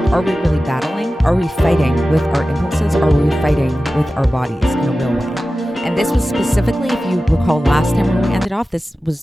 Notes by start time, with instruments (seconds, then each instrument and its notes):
Already playing: electric grand piano D#3 F3 A#3 G4 D5, string machine A#4 G5 D6
0.07 muted clean electric guitar stroke, kick, closed hi-hat
0.27 clean electric guitar D4 D#4 G4 A#4, closed hi-hat
0.45 fingered electric bass D#2, kick, closed hi-hat
0.65 muted clean electric guitar stroke, closed hi-hat
0.82 clean electric guitar D4 D#4 G4 A#4, clap, closed hi-hat
1.04 closed hi-hat
1.20 fingered electric bass A#1, muted clean electric guitar stroke, kick, closed hi-hat
1.41 muted clean electric guitar stroke, closed hi-hat
1.57 fingered electric bass D#2, electric grand piano D#3 F3 A#3 G4 D5, clean electric guitar D4 D#4 G4 C5, kick, closed hi-hat
1.80 closed hi-hat
1.96 muted clean electric guitar stroke, closed hi-hat
2.18 clap, closed hi-hat
2.35 clap, closed hi-hat
2.56 closed hi-hat
2.72 fingered electric bass D#2, clean electric guitar D4 D#4 G4 C5, closed hi-hat
2.92 electric grand piano D#3 F3 A#3 G4 D5, closed hi-hat
3.10 muted clean electric guitar stroke, kick, closed hi-hat
3.31 clean electric guitar D4 D#4 G4 A#4, closed hi-hat
3.49 kick, closed hi-hat
3.69 muted clean electric guitar stroke, closed hi-hat
3.86 clean electric guitar D4 D#4 G4 A4, clap, closed hi-hat
4.07 closed hi-hat
4.24 muted clean electric guitar stroke, kick, closed hi-hat
4.45 muted clean electric guitar stroke, closed hi-hat
4.61 electric grand piano F3 A#3 C4 D4 A5, string machine A#3 D5 A5 C6, clean electric guitar C4 D4 A4 A#4, kick, closed hi-hat
4.83 closed hi-hat
5.00 muted clean electric guitar stroke, closed hi-hat
5.21 closed hi-hat
5.38 clap, closed hi-hat
5.58 closed hi-hat
5.76 clean electric guitar C4 D4 A4 A#4, closed hi-hat
5.96 electric grand piano F3 A#3 C4 D4 A5, closed hi-hat
6.13 muted clean electric guitar stroke, kick, closed hi-hat
6.34 clean electric guitar C4 D4 A4 A#4, closed hi-hat
6.51 fingered electric bass A#1, kick, closed hi-hat
6.72 muted clean electric guitar stroke, closed hi-hat
6.90 clean electric guitar C4 D4 A4 A#4, clap, closed hi-hat
7.11 closed hi-hat
7.27 fingered electric bass F1, muted clean electric guitar stroke, kick, closed hi-hat
7.49 muted clean electric guitar stroke, closed hi-hat
7.65 fingered electric bass A#1, electric grand piano F3 A#3 C4 D4 A5, clean electric guitar C4 D4 A4 A#4, kick, closed hi-hat
7.87 closed hi-hat
8.04 muted clean electric guitar stroke, closed hi-hat
8.24 clap, closed hi-hat
8.42 clap, closed hi-hat